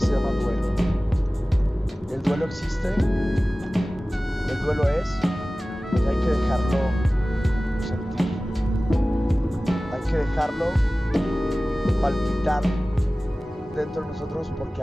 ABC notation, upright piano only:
X:1
M:4/4
L:1/8
Q:"Swing 16ths" 1/4=81
K:G#phr
V:1 name="Upright piano"
[F,G,B,D=G^G]8 | [F,G,A,CEG]8 | [F,A,B,EA]8 | [E,A,B,^B,Cg]6 [E,^A,CDF=G]2 |
[F,G,B,D=G^G]8 |]